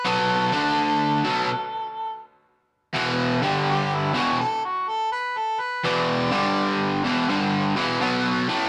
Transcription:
0.05 overdriven electric guitar B2 F#3 B3, harmonica A4
0.52 overdriven electric guitar D3 A3 D4
1.24 overdriven electric guitar B2 F#3 B3
2.94 overdriven electric guitar E2 B2 E3
3.42 overdriven electric guitar G2 D3 G3
3.69 harmonica G4
3.94 harmonica E4
4.13 overdriven electric guitar E2 B2 E3
4.18 harmonica F#4
4.41 harmonica A4
4.65 harmonica F#4
4.88 harmonica A4
5.12 harmonica B4
5.38 harmonica A4
5.60 harmonica B4
5.84 overdriven electric guitar E2 B2 E3, harmonica D5
6.10 harmonica D5
6.31 overdriven electric guitar G2 D3 G3
7.04 overdriven electric guitar E2 B2 E3
7.28 overdriven electric guitar G2 D3 G3
7.76 overdriven electric guitar E2 B2 E3
8.01 overdriven electric guitar B2 F#3 B3
8.48 overdriven electric guitar A2 E3 A3

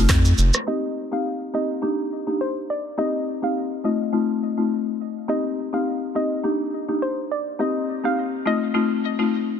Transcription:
Already playing: marimba A3 C4 D#4 F4
0.09 analog synth bass F2, kick, cross-stick, clap, shaker
0.25 shaker
0.38 analog synth bass F1, shaker
0.54 cross-stick, shaker
0.67 marimba A#3 C4 D#4 G4, synth pluck D#5
1.12 marimba A#3 C4 D#4 G4, synth pluck F5
1.53 marimba A#3 C4 D#4 G4, synth pluck D#5
1.82 marimba A#3 D4 D#4 G4
2.27 marimba A#3 D4 D#4 G4
2.41 synth pluck C5
2.70 synth pluck D5
2.97 marimba A#3 C4 D#4 G4, synth pluck D#5
3.42 marimba A#3 C4 D#4 G4, synth pluck F5
3.84 marimba A3 C4 D#4 F4, synth pluck D#5
4.13 marimba A3 C4 D#4 F4
4.57 marimba A3 C4 D#4 F4
5.28 marimba A#3 C4 D#4 G4, synth pluck D#5
5.73 marimba A#3 C4 D#4 G4, synth pluck F5
6.15 marimba A#3 C4 D#4 G4, synth pluck D#5
6.44 marimba A#3 D4 D#4 G4
6.88 marimba A#3 D4 D#4 G4
7.02 synth pluck C5
7.31 synth pluck D5
7.59 marimba A#3 C4 D#4 G4, synth pluck D#5
8.04 marimba A#3 C4 D#4 G4, synth pluck F5
8.46 marimba A3 C4 D#4 F4, synth pluck D#5
8.74 marimba A3 C4 D#4 F4
9.19 marimba A3 C4 D#4 F4

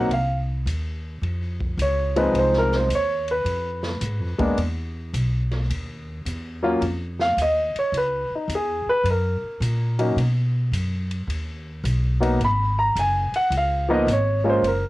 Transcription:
Already playing: grand piano F#5
0.09 upright bass C2, grand piano F5, ride
0.66 upright bass D#2, hi-hat pedal, ride
1.22 upright bass F2, ride
1.60 kick
1.78 upright bass C#2, hi-hat pedal, ride
1.82 grand piano C#5
2.16 grand piano F3 G#3 C4 D#4 B4, ride
2.34 upright bass C2, ride
2.39 grand piano C5
2.53 snare
2.58 grand piano A#4
2.72 grand piano C5, snare
2.89 upright bass D#2, hi-hat pedal, ride
2.95 grand piano C#5
3.28 grand piano B4, ride
3.45 upright bass F2, ride
3.83 snare
4.01 upright bass G#2, hi-hat pedal, ride
4.19 upright bass F2
4.38 upright bass D#2, grand piano G#3 A#3 B3 D4, kick, ride
4.57 upright bass E2, ride
5.13 upright bass B1, hi-hat pedal, ride
5.51 snare, ride
5.69 upright bass D#2, ride
6.25 upright bass E2, hi-hat pedal, ride
6.63 grand piano F#3 A#3 C#4 F4
6.81 upright bass F2, ride
7.19 grand piano F5, snare
7.37 upright bass D#2, hi-hat pedal, ride
7.42 grand piano D#5
7.75 grand piano C#5, muted upright bass stroke, ride
7.92 upright bass C#2, ride
7.97 grand piano B4
8.30 muted upright bass stroke
8.35 grand piano D#4
8.48 upright bass E2, hi-hat pedal, ride
8.55 grand piano G#4
8.86 grand piano B4, muted upright bass stroke
9.03 upright bass F#2, ride
9.11 grand piano A#4
9.42 muted upright bass stroke
9.60 upright bass A#2, hi-hat pedal, ride
9.99 grand piano F#3 A#3 C#4 D#4, ride
10.16 upright bass B2, ride
10.72 upright bass F#2, hi-hat pedal, ride
11.11 ride
11.27 upright bass D#2, ride
11.84 upright bass B1, hi-hat pedal, ride
12.20 grand piano F#3 A#3 B3 D#4, ride
12.39 upright bass G#1, ride
12.45 grand piano B5
12.79 grand piano A#5
12.96 upright bass F#1, grand piano G#5, hi-hat pedal, ride
13.32 grand piano F#5, muted upright bass stroke, ride
13.50 upright bass C#2, ride
13.58 grand piano F5
13.89 grand piano F3 A#3 B3 D#4
13.94 grand piano D#5
14.07 upright bass G#1, hi-hat pedal, ride
14.13 grand piano C#5
14.44 grand piano G#3 A#3 C#4 F4
14.50 grand piano C5
14.62 upright bass F#1, ride
14.68 grand piano A#4

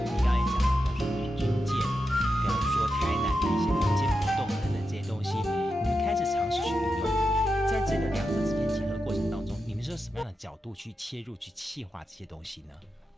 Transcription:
Already playing: upright bass A#1, upright piano F3 A#3 D#4 G4, flute F5
0.05 snare
0.09 flute G#5
0.17 upright bass B1, hi-hat pedal, ride
0.23 flute C6
0.46 flute C#6, snare
0.58 upright bass C2, snare, hi-hat pedal, ride
0.63 flute C6
0.86 kick, ride
0.99 upright bass A#1, upright piano D#3 G#3 C#4 F4, ride
1.39 upright bass G#1, upright piano G3 C4 F4 G#4, ride
1.69 flute D#6
1.80 upright bass C2, hi-hat pedal, ride
1.84 flute C#6
2.07 flute F6, ride
2.20 upright bass A#1, flute D#6, ride
2.48 flute C#6, snare
2.61 upright bass C#2, hi-hat pedal, ride
2.65 flute D#6
2.88 flute C6, ride
3.01 upright bass D#2, upright piano D#3 G#3 C#4 F4, hi-hat pedal, ride
3.06 flute C#6
3.28 flute C6, kick, ride
3.41 upright bass F2, upright piano E3 A3 D4 F#4, ride
3.46 flute A#5
3.68 upright piano D#3 C#4 F4 G#4, flute C6, kick
3.81 upright bass G2, snare, hi-hat pedal, ride
3.87 flute A#5
4.08 flute G#5, kick, ride
4.22 upright bass G#2, hi-hat pedal, ride
4.27 flute G5
4.48 snare, ride
4.62 upright bass G2, upright piano D3 G3 C4 F4, open hi-hat
5.03 closed hi-hat
5.24 alto saxophone G4, flute G5
5.30 alto saxophone A4, flute A5, open hi-hat
5.44 upright bass F#2, alto saxophone G4, flute G5, closed hi-hat
5.70 alto saxophone F4, flute F5
5.84 upright bass D2, alto saxophone F4, flute F5, open hi-hat
6.25 closed hi-hat
6.52 open hi-hat
6.65 upright piano F3 A#3 E4 A#4, alto saxophone A#4, flute A#5, closed hi-hat
6.92 open hi-hat
7.04 upright bass G1, alto saxophone A4, flute A5, open hi-hat
7.45 alto saxophone G4, flute G5, closed hi-hat
7.73 open hi-hat
7.86 upright piano D3 G3 C4 F4, alto saxophone E4, flute E5, closed hi-hat
8.12 alto saxophone D4, flute D5, snare, open hi-hat
8.28 upright bass G1, upright piano E3 A3 D4 G4, open hi-hat
8.69 closed hi-hat
9.09 upright piano E3 A3 D4 G4, open hi-hat
9.49 upright bass A#1, open hi-hat
9.90 closed hi-hat
10.17 alto saxophone A#4, flute A#5

